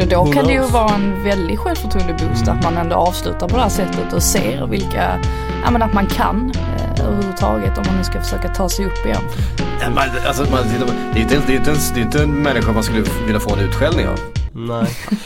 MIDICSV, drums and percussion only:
0, 0, Header, 1, 2, 480
1, 0, Start_track
1, 0, Tempo, 869565
1, 8, Time_signature, 4, 2, 24, 8
1, 7997, End_track
2, 0, Start_track
2, 0, Title_t, "Drums"
2, 6, Note_on_c, 9, 36, 106
2, 7, Note_on_c, 9, 42, 78
2, 61, Note_off_c, 9, 36, 0
2, 62, Note_off_c, 9, 42, 0
2, 144, Note_on_c, 9, 42, 43
2, 200, Note_off_c, 9, 42, 0
2, 247, Note_on_c, 9, 36, 87
2, 247, Note_on_c, 9, 42, 61
2, 302, Note_off_c, 9, 36, 0
2, 302, Note_off_c, 9, 42, 0
2, 382, Note_on_c, 9, 36, 90
2, 438, Note_off_c, 9, 36, 0
2, 486, Note_on_c, 9, 42, 82
2, 494, Note_on_c, 9, 38, 113
2, 541, Note_off_c, 9, 42, 0
2, 550, Note_off_c, 9, 38, 0
2, 727, Note_on_c, 9, 42, 64
2, 782, Note_off_c, 9, 42, 0
2, 968, Note_on_c, 9, 42, 81
2, 1023, Note_off_c, 9, 42, 0
2, 1102, Note_on_c, 9, 42, 44
2, 1157, Note_off_c, 9, 42, 0
2, 1206, Note_on_c, 9, 42, 68
2, 1261, Note_off_c, 9, 42, 0
2, 1342, Note_on_c, 9, 36, 80
2, 1397, Note_off_c, 9, 36, 0
2, 1446, Note_on_c, 9, 42, 75
2, 1455, Note_on_c, 9, 38, 106
2, 1502, Note_off_c, 9, 42, 0
2, 1510, Note_off_c, 9, 38, 0
2, 1688, Note_on_c, 9, 42, 68
2, 1743, Note_off_c, 9, 42, 0
2, 1927, Note_on_c, 9, 36, 105
2, 1927, Note_on_c, 9, 46, 76
2, 1982, Note_off_c, 9, 36, 0
2, 1982, Note_off_c, 9, 46, 0
2, 2072, Note_on_c, 9, 38, 38
2, 2127, Note_off_c, 9, 38, 0
2, 2167, Note_on_c, 9, 42, 63
2, 2175, Note_on_c, 9, 38, 46
2, 2222, Note_off_c, 9, 42, 0
2, 2230, Note_off_c, 9, 38, 0
2, 2303, Note_on_c, 9, 36, 93
2, 2358, Note_off_c, 9, 36, 0
2, 2408, Note_on_c, 9, 42, 86
2, 2417, Note_on_c, 9, 38, 119
2, 2464, Note_off_c, 9, 42, 0
2, 2472, Note_off_c, 9, 38, 0
2, 2649, Note_on_c, 9, 42, 65
2, 2704, Note_off_c, 9, 42, 0
2, 2888, Note_on_c, 9, 36, 100
2, 2889, Note_on_c, 9, 42, 83
2, 2943, Note_off_c, 9, 36, 0
2, 2944, Note_off_c, 9, 42, 0
2, 3032, Note_on_c, 9, 38, 44
2, 3088, Note_off_c, 9, 38, 0
2, 3127, Note_on_c, 9, 36, 91
2, 3128, Note_on_c, 9, 42, 62
2, 3183, Note_off_c, 9, 36, 0
2, 3184, Note_off_c, 9, 42, 0
2, 3272, Note_on_c, 9, 38, 40
2, 3327, Note_off_c, 9, 38, 0
2, 3365, Note_on_c, 9, 42, 79
2, 3373, Note_on_c, 9, 38, 104
2, 3420, Note_off_c, 9, 42, 0
2, 3428, Note_off_c, 9, 38, 0
2, 3607, Note_on_c, 9, 42, 69
2, 3615, Note_on_c, 9, 38, 57
2, 3662, Note_off_c, 9, 42, 0
2, 3671, Note_off_c, 9, 38, 0
2, 3744, Note_on_c, 9, 42, 40
2, 3799, Note_off_c, 9, 42, 0
2, 3846, Note_on_c, 9, 42, 83
2, 3847, Note_on_c, 9, 36, 106
2, 3901, Note_off_c, 9, 42, 0
2, 3902, Note_off_c, 9, 36, 0
2, 3984, Note_on_c, 9, 42, 39
2, 4039, Note_off_c, 9, 42, 0
2, 4086, Note_on_c, 9, 42, 68
2, 4087, Note_on_c, 9, 36, 88
2, 4142, Note_off_c, 9, 36, 0
2, 4142, Note_off_c, 9, 42, 0
2, 4223, Note_on_c, 9, 36, 88
2, 4278, Note_off_c, 9, 36, 0
2, 4329, Note_on_c, 9, 42, 84
2, 4337, Note_on_c, 9, 38, 110
2, 4384, Note_off_c, 9, 42, 0
2, 4392, Note_off_c, 9, 38, 0
2, 4567, Note_on_c, 9, 42, 63
2, 4622, Note_off_c, 9, 42, 0
2, 4807, Note_on_c, 9, 42, 86
2, 4862, Note_off_c, 9, 42, 0
2, 4944, Note_on_c, 9, 42, 41
2, 4999, Note_off_c, 9, 42, 0
2, 5046, Note_on_c, 9, 42, 66
2, 5102, Note_off_c, 9, 42, 0
2, 5183, Note_on_c, 9, 36, 90
2, 5238, Note_off_c, 9, 36, 0
2, 5287, Note_on_c, 9, 42, 83
2, 5295, Note_on_c, 9, 38, 102
2, 5342, Note_off_c, 9, 42, 0
2, 5351, Note_off_c, 9, 38, 0
2, 5526, Note_on_c, 9, 42, 67
2, 5581, Note_off_c, 9, 42, 0
2, 5766, Note_on_c, 9, 36, 112
2, 5766, Note_on_c, 9, 46, 80
2, 5821, Note_off_c, 9, 46, 0
2, 5822, Note_off_c, 9, 36, 0
2, 5909, Note_on_c, 9, 38, 38
2, 5964, Note_off_c, 9, 38, 0
2, 6004, Note_on_c, 9, 42, 62
2, 6013, Note_on_c, 9, 38, 47
2, 6060, Note_off_c, 9, 42, 0
2, 6068, Note_off_c, 9, 38, 0
2, 6141, Note_on_c, 9, 36, 88
2, 6197, Note_off_c, 9, 36, 0
2, 6243, Note_on_c, 9, 42, 89
2, 6251, Note_on_c, 9, 38, 108
2, 6298, Note_off_c, 9, 42, 0
2, 6306, Note_off_c, 9, 38, 0
2, 6483, Note_on_c, 9, 42, 65
2, 6538, Note_off_c, 9, 42, 0
2, 6722, Note_on_c, 9, 42, 87
2, 6725, Note_on_c, 9, 36, 97
2, 6777, Note_off_c, 9, 42, 0
2, 6780, Note_off_c, 9, 36, 0
2, 6868, Note_on_c, 9, 38, 48
2, 6923, Note_off_c, 9, 38, 0
2, 6965, Note_on_c, 9, 42, 65
2, 6966, Note_on_c, 9, 36, 89
2, 7020, Note_off_c, 9, 42, 0
2, 7021, Note_off_c, 9, 36, 0
2, 7109, Note_on_c, 9, 38, 42
2, 7164, Note_off_c, 9, 38, 0
2, 7205, Note_on_c, 9, 42, 85
2, 7214, Note_on_c, 9, 38, 101
2, 7261, Note_off_c, 9, 42, 0
2, 7269, Note_off_c, 9, 38, 0
2, 7446, Note_on_c, 9, 42, 69
2, 7454, Note_on_c, 9, 38, 55
2, 7501, Note_off_c, 9, 42, 0
2, 7509, Note_off_c, 9, 38, 0
2, 7581, Note_on_c, 9, 42, 41
2, 7636, Note_off_c, 9, 42, 0
2, 7683, Note_on_c, 9, 42, 81
2, 7685, Note_on_c, 9, 36, 108
2, 7738, Note_off_c, 9, 42, 0
2, 7741, Note_off_c, 9, 36, 0
2, 7820, Note_on_c, 9, 42, 42
2, 7875, Note_off_c, 9, 42, 0
2, 7925, Note_on_c, 9, 42, 66
2, 7926, Note_on_c, 9, 36, 94
2, 7980, Note_off_c, 9, 42, 0
2, 7981, Note_off_c, 9, 36, 0
2, 7997, End_track
0, 0, End_of_file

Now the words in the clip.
Och då Who kan knows? det ju vara en väldigt självförtroende boost mm. att man ändå avslutar på det här sättet och ser vilka, ja men att man kan eh, överhuvudtaget om man nu ska försöka ta sig upp igen. Man, alltså, man, det, är inte, det, är inte det är inte en människa man skulle vilja få en utskällning av. Nej.